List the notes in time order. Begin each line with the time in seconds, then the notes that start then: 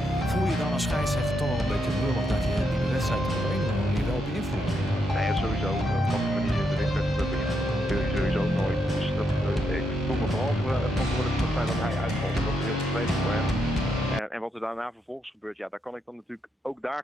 Already playing: C1 C2 G2 C3 C4 G4 D#5 F5
0.21 C1 C2 G2 G5, floor tom
0.47 A#1 A#2 F3 A#3 D#5, snare
0.89 G1 G2 D3 G3 D4 G4 D5, kick, floor tom, mid tom
1.17 D5, floor tom
1.60 C2 C3 G3 C4 D#5, kick
1.74 floor tom
1.87 snare, mid tom
2.09 mid tom
2.29 C1 C2 G2 C3 D#5, kick, floor tom
2.57 F1 F2 C3 F3 C5, kick, floor tom
2.99 G1 G2 D3 G3 D4, floor tom, mid tom
3.03 C5
3.28 snare
3.69 floor tom, mid tom
3.94 F#1 F#2 C#3 F#3 C#4 G#4, kick, floor tom
4.53 floor tom
4.66 G1 G2 D3 G3 D4 G4, snare, mid tom
4.88 mid tom
5.10 G5, floor tom
5.35 C1 C2 G2 C3 C4 D#5, kick, floor tom
5.39 F5
5.79 C1 C2 G2 G5, floor tom
6.07 A#1 A#2 F3 A#3 D#5, snare
6.48 G1 G2 D3 G3 D4 D5, kick, floor tom, mid tom
6.77 C5, floor tom
7.19 C2 C3 G3 C4 D5, kick
7.33 floor tom
7.47 snare, mid tom
7.69 mid tom
7.89 C1 C2 G2 C3, kick, floor tom
8.17 F1 F2 C3 F3, kick, floor tom
8.59 G1 G2 D3 G3 D4, floor tom, mid tom
8.88 snare
9.29 floor tom, mid tom
9.57 F#1 F#2 C#3 F#3 C#4 G#4, kick, floor tom
10.13 floor tom
10.24 G1 G3 D4 G4, mid tom
10.29 G2 D3 G3, snare
10.48 mid tom
10.70 floor tom
10.96 C1 C2 G2 C3 C4 G4 D5, kick, crash
11.39 D#1 D#2 A#2 D#3, kick, ride
11.67 C1 C2 G2, snare, ride
11.90 snare
12.09 C1 C2 G2, ride
12.36 F#1 F#2 C#3 F#3 C#4 G#4, kick, ride
12.61 snare
12.80 ride
13.06 C1 C2 G2 C3 G3 D4, snare, ride
13.48 D#1 D#2 A#2 D#3, kick, ride
13.76 C1 C2 G2 C3, kick, ride